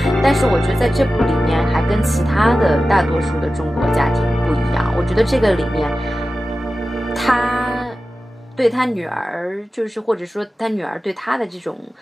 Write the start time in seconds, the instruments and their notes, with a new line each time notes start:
Already playing: fingered electric bass A1, grand piano C4 D#4 F4 A4, tonewheel organ A4 C5 F5
0.04 grand piano C4 D#4 F4 F#4
0.14 grand piano G4
0.81 tonewheel organ F4 A4 D5
1.19 fingered electric bass A#1, grand piano A#2 A#3 C#4 F4 A4, tonewheel organ A#3 C4 D4
1.27 grand piano D4
2.03 fingered electric bass D2, tonewheel organ C5
2.44 grand piano A#3 D4 F4 G4, tonewheel organ D4 F4 A#4
2.53 grand piano A4
2.91 tonewheel organ C4 D4 A4
3.77 grand piano A#3 D4
3.82 grand piano A#1 F4, fingered electric bass A#1, tonewheel organ A#3 D4 F4 A4 D5
3.88 grand piano A4